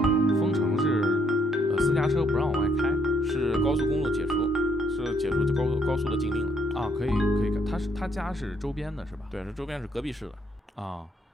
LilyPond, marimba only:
\new Staff \with { instrumentName = "Marimba" } { \time 7/8 \key aes \major \tempo 4 = 119 ees'8 g'8 f'8 ees'8 f'8 f'8 g'8 | f'8 g'8 f'8 ees'8 f'8 f'8 g'8 | ees'8 g'8 f'8 ees'8 f'8 f'8 g'8 | f'8 g'8 f'8 ees'8 f'8 f'8 g'8 |
<aes c' ees' aes'>2.~ <aes c' ees' aes'>8~ | <aes c' ees' aes'>2.~ <aes c' ees' aes'>8 | }